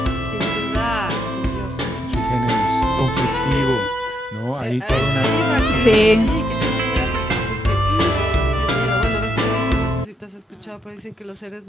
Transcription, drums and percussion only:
0.06 kick, closed hi-hat
0.40 snare, closed hi-hat
0.58 closed hi-hat
0.75 kick, closed hi-hat
0.92 closed hi-hat
1.09 snare, closed hi-hat
1.44 kick, closed hi-hat
1.79 snare, closed hi-hat
1.96 closed hi-hat
2.13 kick, closed hi-hat
2.31 closed hi-hat
2.48 snare, closed hi-hat
2.82 kick, closed hi-hat
3.16 snare, closed hi-hat
3.34 closed hi-hat
3.52 kick, crash
4.89 kick, open hi-hat
5.24 snare, open hi-hat
5.58 kick, open hi-hat
5.93 snare, open hi-hat
6.27 kick, open hi-hat
6.61 snare, open hi-hat
6.96 kick, open hi-hat
7.30 snare, open hi-hat
7.65 kick, open hi-hat
8.00 snare, open hi-hat
8.34 kick, open hi-hat
8.69 snare, open hi-hat
9.03 kick, open hi-hat
9.37 snare, open hi-hat
9.72 kick, open hi-hat

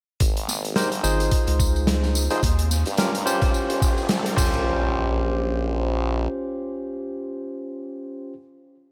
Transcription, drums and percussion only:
0.20 kick, closed hi-hat, tambourine
0.37 closed hi-hat, tambourine
0.48 snare, tambourine
0.65 closed hi-hat, tambourine
0.76 snare, closed hi-hat, tambourine
0.92 closed hi-hat, tambourine
1.04 tambourine
1.20 closed hi-hat, tambourine
1.31 kick, closed hi-hat, tambourine
1.47 closed hi-hat, tambourine
1.60 kick, tambourine
1.76 tambourine
1.87 snare, closed hi-hat, tambourine
2.03 snare, tambourine
2.15 tambourine
2.30 closed hi-hat, tambourine
2.43 kick, closed hi-hat, tambourine
2.59 closed hi-hat, tambourine
2.71 snare, tambourine
2.86 closed hi-hat, tambourine
2.97 snare, closed hi-hat, tambourine
3.15 closed hi-hat, tambourine
3.27 tambourine
3.42 kick, closed hi-hat, tambourine
3.54 tambourine
3.70 closed hi-hat, tambourine
3.82 kick, tambourine
3.98 tambourine
4.09 snare, closed hi-hat, tambourine
4.26 closed hi-hat, tambourine
4.37 kick, crash, tambourine
4.53 tambourine

